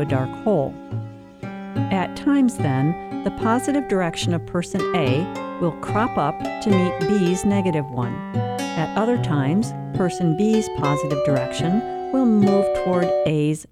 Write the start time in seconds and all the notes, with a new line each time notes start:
Already playing: E3 G3 E4 G4
0.08 A2 C#4
0.91 A2
1.43 G3
1.76 A2 C#4
2.58 A2 G4
3.11 C#4
3.40 A2 G4
4.22 A2
4.74 G3
4.79 G4
5.05 A2 C#4 A4
5.35 C5
5.88 A2 G4
6.40 C#4
6.45 E5
6.69 A2 G4 C5
7.01 G4
7.26 A4
7.51 A2
8.02 G3
8.34 A2 B3
8.58 C#4
9.15 B2
9.62 C#3
9.94 D3 F#4
10.53 A4
10.78 D3
10.84 C5
11.10 D5
11.29 C4
11.36 E5
11.59 D3 F#4
12.41 D3 F#4
12.47 D5
12.76 C5
12.93 F#4
13.02 D5